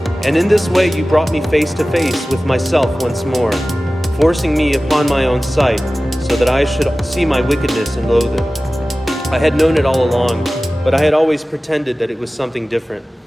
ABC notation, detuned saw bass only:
X:1
M:4/4
L:1/8
Q:"Swing 16ths" 1/4=173
K:Fm
V:1 name="Detuned saw bass" clef=bass
F,, F,,4 F,,2 F,, | F,,4 z F,,3- | F,, F,,4 F,,3 | C,,4 z C,,3- |
C,, C,,4 C,,2 C,, | C,,4 z C,,3- | C,, C,,3 z E,,3 | F,,4 z F,,3 |]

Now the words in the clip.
And in this way you brought me face to face with myself once more, forcing me upon my own sight, so that I should see my wickedness and loathe it. I had known it all along, but I had always pretended that it was something different.